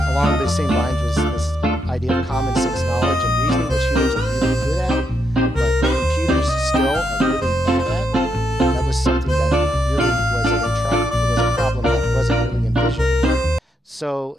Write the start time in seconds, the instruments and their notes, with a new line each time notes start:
Already playing: fingered electric bass D2
0.00 harmonica F5
0.23 clean electric guitar A3 D4 F4 A4, tonewheel organ D4 F4 A4, harmonica D#5
0.44 fingered electric bass F2, tonewheel organ F4 A4, harmonica D5
0.69 fingered electric bass D#2, clean electric guitar A3 D4 F4 A4, tonewheel organ D4 F4 A4
0.89 fingered electric bass D2, muted clean electric guitar stroke
1.16 clean electric guitar A3 D4 F4 A4, tonewheel organ D4 F4 A4
1.36 fingered electric bass D#2
1.62 clean electric guitar A3 D4 F4 A4, tonewheel organ D4 F4 A4
1.83 fingered electric bass F1
2.08 tonewheel organ C4 F4 A4, clean electric guitar C4 F4 A4 C5
2.29 fingered electric bass A1, harmonica G4
2.55 fingered electric bass G1, tonewheel organ C4 F4 A4, clean electric guitar C4 F4 A4 C5, harmonica A4
2.75 fingered electric bass F1, harmonica C5, muted clean electric guitar stroke
3.02 tonewheel organ C4 F4 A4, clean electric guitar C4 F4 A4 C5, harmonica D#5
3.23 fingered electric bass A#1
3.48 tonewheel organ C4 F4 A4, clean electric guitar C4 F4 A4 C5, harmonica D5
3.69 fingered electric bass C2, harmonica C5
3.94 tonewheel organ C4 D#4 G4, clean electric guitar C4 D#4 G4 C5, harmonica A#4
4.15 fingered electric bass A1, tonewheel organ D#4 G4, harmonica C5
4.41 fingered electric bass A#1, tonewheel organ C4 D#4 G4, clean electric guitar C4 D#4 G4 C5
4.62 fingered electric bass C2, muted clean electric guitar stroke
4.88 tonewheel organ C4 D#4 G4, clean electric guitar C4 D#4 G4 C5
5.09 fingered electric bass A#1
5.36 tonewheel organ C4 D#4 G4, clean electric guitar C4 D#4 G4 C5
5.55 fingered electric bass C2, harmonica A#4
5.81 tonewheel organ C4 D#4 G4, clean electric guitar C4 D#4 G4 C5, harmonica C5
6.02 fingered electric bass D#2
6.27 fingered electric bass D2, tonewheel organ C4 D#4 G4, clean electric guitar C4 D#4 G4 C5, harmonica D5
6.47 fingered electric bass C2, harmonica D#5, muted clean electric guitar stroke
6.74 tonewheel organ C4 D#4 G4, clean electric guitar C4 D#4 G4 C5, harmonica G5
6.95 fingered electric bass G1, harmonica F5
7.20 tonewheel organ C4 D#4 G4, clean electric guitar C4 D#4 G4 C5, harmonica D#5
7.41 fingered electric bass F1, harmonica C5
7.67 tonewheel organ C4 F4 A4, clean electric guitar C4 F4 A4 C5
7.79 harmonica C5
7.86 fingered electric bass A1, tonewheel organ F4 A4
8.13 fingered electric bass G1, tonewheel organ C4 F4 A4, clean electric guitar C4 F4 A4 C5, harmonica A4
8.33 fingered electric bass A1, muted clean electric guitar stroke
8.59 fingered electric bass C2, tonewheel organ C4 F4 A4, clean electric guitar C4 F4 A4 C5
8.80 fingered electric bass C2
9.05 tonewheel organ C4 F4 A4, clean electric guitar C4 F4 A4 C5
9.26 fingered electric bass D2, harmonica C5
9.52 clean electric guitar D4 F4 A4 D5, tonewheel organ D4 F4 A4, harmonica D5
9.73 fingered electric bass C2
9.98 fingered electric bass A#1, clean electric guitar D4 F4 A4 D5, tonewheel organ D4 F4 A4, harmonica F5
10.18 fingered electric bass A1, muted clean electric guitar stroke
10.45 clean electric guitar D4 F4 A4 D5, tonewheel organ D4 F4 A4
10.65 fingered electric bass A1, harmonica D5
10.91 tonewheel organ D4 F4 A4, clean electric guitar D4 F4 A4 D5
11.11 fingered electric bass A#1, harmonica D5
11.37 clean electric guitar D4 F4 A#4 D5, tonewheel organ D4 F4 A#4
11.57 fingered electric bass A1, tonewheel organ F4 A#4, harmonica C5
11.84 fingered electric bass C2, tonewheel organ D4 F4 A#4, clean electric guitar D4 F4 A#4 D5, harmonica A#4
12.03 fingered electric bass A#1, muted clean electric guitar stroke
12.30 clean electric guitar D4 F4 A#4 D5, tonewheel organ D4 F4 A#4
12.52 fingered electric bass A#1
12.76 clean electric guitar D4 F4 A#4 D5, tonewheel organ D4 F4 A#4
12.98 fingered electric bass C2, harmonica A#4
13.23 clean electric guitar C4 D#4 G4 C5, tonewheel organ D#4 G4 C5, harmonica C5
13.44 fingered electric bass D#2